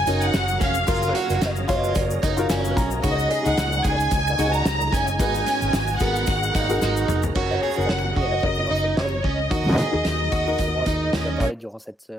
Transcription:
Already playing: F#3 C#4 F4 F#4 G#4 A#4 C#5 G#5 A#5
0.07 F#1 C#4 D#4 F#4 A#4, closed hi-hat, shaker
0.21 F#5, shaker
0.34 F#1, snare, closed hi-hat, shaker
0.48 shaker
0.61 F1 C#4 F5, kick, closed hi-hat, shaker
0.75 shaker
0.87 F#1 F4 F#4 A#4, kick, closed hi-hat, shaker
1.03 shaker
1.15 F#4, closed hi-hat
1.30 F#1, closed hi-hat, shaker
1.42 F#1, snare, closed hi-hat, shaker
1.56 shaker
1.68 F#1 F4 F#4 C#5, kick, snare, closed hi-hat, shaker
1.84 shaker
1.95 F#1, kick, closed hi-hat, shaker
2.11 shaker
2.22 F#1 D#4 D#5, kick, closed hi-hat, shaker
2.37 F4 F#4 A#4 F5, shaker
2.50 F#1 C#4 G#5, snare, closed hi-hat, shaker
2.65 shaker
2.77 B1 A#5, kick, closed hi-hat, shaker
2.91 shaker
3.03 C#2 C#3 G#3 D#4 F#4 G#4 C#5 D#5, kick, closed hi-hat, shaker
3.19 shaker
3.30 G#4, closed hi-hat
3.45 C#2 D#4 G#4 D#5 F#5, closed hi-hat, shaker
3.57 C#2, snare, closed hi-hat, shaker
3.72 shaker
3.84 C#2 G#4 G#5, kick, closed hi-hat, shaker
4.00 shaker
4.11 C#2, kick, closed hi-hat, shaker
4.27 shaker
4.38 C#2 D#4 F#4 G#4 D#5, closed hi-hat, shaker
4.54 A#5, shaker
4.65 C#2, snare, closed hi-hat, shaker
4.81 shaker
4.93 F#1 C#4 G#5, kick, closed hi-hat, shaker
5.07 shaker
5.19 G#1 G#2 B3 D#4 F#4 G#4 B4 G#5 A#5, kick, closed hi-hat, shaker
5.34 closed hi-hat, shaker
5.46 C#4, closed hi-hat, shaker
5.61 G#1, shaker
5.73 G#1, snare, closed hi-hat, shaker
5.88 shaker
6.00 G#1 B3 F#4 G#4 A#4 F#5, kick, closed hi-hat, shaker
6.16 shaker
6.27 G#1, kick, closed hi-hat, shaker
6.43 shaker
6.55 G#1 D#4, kick, closed hi-hat, shaker
6.69 F#4 G#4 A#4, shaker
6.82 G#1 D#4, snare, shaker
6.97 shaker
7.08 F1, mid tom, shaker
7.23 floor tom, shaker
7.35 F#1 C#4 F#4 A#4 C#5, kick, crash
7.63 G#4
7.76 F#1 C#4 F#4 A#4 F#5
7.89 F#1, snare
8.16 F#1 F#4 D#5, kick
8.42 F#1 C#4 F#4 A#4, kick
8.70 F#1 D#4
8.97 F#1 C#5, snare
9.24 C#2 C#4 D#5, kick
9.50 D#2 D#3 D#4 F#4 A#4, kick, closed hi-hat
9.78 G#4, closed hi-hat
9.91 D#2 D#4 F#4 G#4
10.05 D#2, snare, closed hi-hat
10.32 D#2 F#4, kick, closed hi-hat
10.46 D#4 F#4 A#4
10.58 D#2, kick, closed hi-hat
10.86 D#2 D#4, kick, closed hi-hat
11.13 D#2 C#4, snare, closed hi-hat
11.40 B1 C#5, kick, closed hi-hat

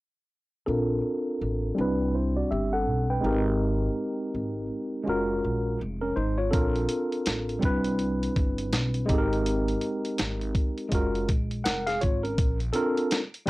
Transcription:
0.66 A#1 C4 D4 F4 A4 A#4
1.41 A1
1.75 C2 G3 C4 D4
1.79 E4 B4
2.14 E4 C5
2.37 F#4 D5
2.51 G1 G4 E5
2.73 A4 F#5
2.89 B1
3.10 B4 G5
3.21 G#1 G#3 C4 D#4
3.25 G4 A#4
4.35 G#1
5.04 F#1 G#3 C#4 F4
5.08 F#4 A#4
5.44 A#1
5.81 F1
6.01 C#4 A#4
6.16 G#1 D#4 C5
6.38 F4 C#5
6.51 A#1 C4 D4 F4 A4 A#4, kick, closed hi-hat
6.76 closed hi-hat
6.89 closed hi-hat
7.12 closed hi-hat
7.26 A1, snare, closed hi-hat
7.49 closed hi-hat
7.59 G3 C4 D4, kick, closed hi-hat
7.63 C2 E4 B4
7.84 closed hi-hat
7.99 closed hi-hat
8.23 closed hi-hat
8.36 G1, kick, closed hi-hat
8.58 closed hi-hat
8.73 B1, snare, closed hi-hat
8.94 closed hi-hat
9.06 G#1 G#3 C4 D#4, kick, closed hi-hat
9.10 G4 A4
9.18 A#4
9.33 closed hi-hat
9.46 closed hi-hat
9.68 closed hi-hat
9.81 closed hi-hat
10.05 closed hi-hat
10.18 G#1, snare, closed hi-hat
10.41 closed hi-hat
10.55 kick, closed hi-hat
10.78 closed hi-hat
10.89 F#1 G#3 C#4 F4, kick, closed hi-hat
10.93 F#4 A#4
11.15 closed hi-hat
11.29 A#1, kick, closed hi-hat
11.51 closed hi-hat
11.64 F1 A#4 F#5, snare, closed hi-hat
11.87 G#4 F5, snare, closed hi-hat
12.01 G#1 F4 C#5, kick, closed hi-hat
12.23 C#4 A#4, closed hi-hat
12.38 A#1, kick, closed hi-hat
12.60 closed hi-hat
12.73 C4 D4 F4 A4 A#4, closed hi-hat
12.97 closed hi-hat
13.11 snare, closed hi-hat
13.34 closed hi-hat
13.46 G3 C4

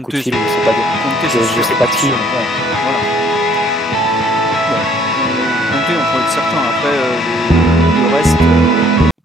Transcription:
0.33 E3 G#3 B3 E4 G#4
0.62 G#3 B3 E4 G#4
0.93 E3 G#3 B3 E4 D#5
1.23 G#3 B3 E4 C#5
1.52 E3 G#3 B3 E4
1.70 B4
1.83 G#3 B3 E4 C#5
2.13 E3 G#3 B3 E4 D#5
2.43 G#3 B3 E4
2.57 B4
2.72 E3 G#3 B3 E4 G#4
3.02 G#3 B3 E4 G#4
3.33 E3 G#3 B3 E4
3.63 G#3 B3 E4
3.92 A2 E3 A3 C#4 E4 A4
4.21 A3 C#4 E4 A4
4.50 E3 A3 C#4 E4 E5
4.77 B4
4.81 A3 C#4 E4 C#5
5.11 E3 A3 C#4 E4
5.27 B4
5.41 A3 C#4 E4 F#5
5.71 A2 E3 A3 C#4 E4 E5
6.00 A3 C#4 E4
6.30 E3 A3 C#4 E4
6.61 A3 C#4 E4
6.90 E3 A3 C#4 E4
7.20 A3 C#4 E4
7.50 E2 E3 G#3 B3 E4
7.66 E2
7.80 E3 G#3 B3 E4 B4
7.96 G#4
8.10 E3 G#3 B3 E4 G#4
8.25 D#2
8.39 E2 E3 G#3 B3 E4 B4
8.69 E3 G#3 B3 E4
8.82 A4 B4
8.97 D#2 E3 G#3 B3 E4 C#5

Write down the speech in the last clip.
coup de fil, je sais pas. Conte, Je, je sais pas qui, ouais. Voilà. Bon, on compter, on pourrait être certain. Après, euh, le reste, euh,